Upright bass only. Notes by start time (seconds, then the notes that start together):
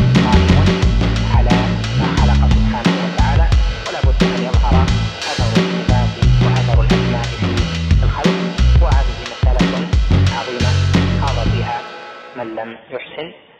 0.00 B1
0.15 D2
0.33 E2
0.49 F#1
0.83 A1
2.01 E2
2.18 C#2
2.51 A2
3.19 A1
4.71 E2
4.87 A1
5.39 A1
5.89 A1
6.22 B1
7.41 F#1
7.58 E2
7.91 F#1
8.59 B1
10.11 F#1
10.61 F#1
11.46 A1